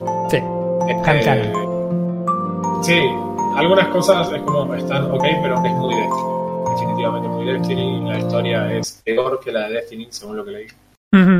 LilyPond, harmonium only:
\new Staff \with { instrumentName = "Harmonium" } { \clef bass \time 3/4 \key f \mixolydian \tempo 4 = 82 << { <f g>4 a2 | bes2. | <c a>2. | <f d'>2. | } \\ { a,2. | g,2. | f,2. | bes,2. | } >> }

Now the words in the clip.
Sí. Este, sí, algunas cosas es como están ok, pero es muy Destiny. Definitivamente muy Destiny. La historia es peor que la de Destiny, según lo que leí.